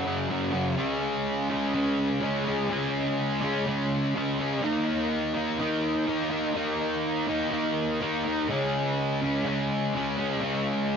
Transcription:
Already playing: F#2 C#4
0.05 C#3 F#3
0.29 F#2 C#3 F#3
0.52 C#3 F#3
0.77 C#3 G#3 C#4
1.49 G#3 C#4
1.73 C#3 G#3 C#4
2.21 C#3 G#3 C#4
2.45 G#3 C#4
2.69 C#3 G#3 C#4
3.41 G#3 C#4
3.66 C#3 G#3 C#4
4.15 C#3 G#3 C#4
4.39 G#3 C#4
4.62 D#3 A#3 D#4
5.34 A#3 D#4
5.58 D#3 A#3 D#4
6.06 D#3 A#3 D#4
6.30 A#3 D#4
6.54 D#3 A#3 D#4
7.27 A#3 D#4
7.51 D#3 A#3 D#4
8.01 D#3 A#3 D#4
8.24 A#3 D#4
8.48 C#3 G#3 C#4
9.22 G#3 C#4
9.45 C#3 G#3 C#4
9.94 C#3 G#3 C#4
10.17 G#3 C#4
10.41 C#3 G#3 C#4

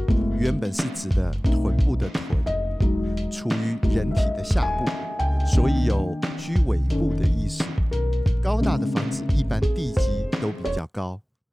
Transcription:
Already playing: F#4
0.08 F#1 G#3 A3 B3 E4, kick, closed hi-hat
0.45 closed hi-hat
0.65 closed hi-hat
0.78 snare, clap, closed hi-hat
1.11 F#1, kick, closed hi-hat
1.33 closed hi-hat
1.44 B1 A3 C4 D#4, kick, closed hi-hat
1.79 kick, closed hi-hat
2.02 snare
2.14 snare, clap, closed hi-hat
2.33 kick
2.46 F1 D#5, closed hi-hat
2.81 E1 F#3 G#3 D#4, kick, closed hi-hat
3.17 closed hi-hat
3.50 snare, clap, closed hi-hat
3.83 D#1 F#3 G#3 D#4, kick, closed hi-hat
4.11 E5
4.17 D#5, kick, closed hi-hat
4.38 D#1
4.51 D#1, kick, closed hi-hat
4.62 G#5
4.87 snare, clap, closed hi-hat
5.19 C#2 G5, closed hi-hat
5.40 closed hi-hat
5.53 C2 D#3 A#3 D4, kick, closed hi-hat
5.90 closed hi-hat
6.22 snare, clap, closed hi-hat
6.56 C2, kick, closed hi-hat
6.90 F1 D#3 C#4 A4, closed hi-hat
7.24 kick, closed hi-hat
7.60 snare, clap, closed hi-hat
7.78 kick
7.91 B1 A#4, closed hi-hat
8.13 closed hi-hat
8.26 A#1, kick, closed hi-hat
8.60 C3 C#3 G#3, closed hi-hat
8.96 snare, clap, closed hi-hat
9.29 G1, kick, closed hi-hat
9.62 G#4, kick, closed hi-hat
9.84 F1
9.97 F1 C5, kick, closed hi-hat
10.32 snare, clap, closed hi-hat
10.64 E1 C#5, closed hi-hat

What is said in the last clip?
原本是指的臀部的臀，处于人体的下部，所以有居尾部的意思。高大的房子一般地基都比较高。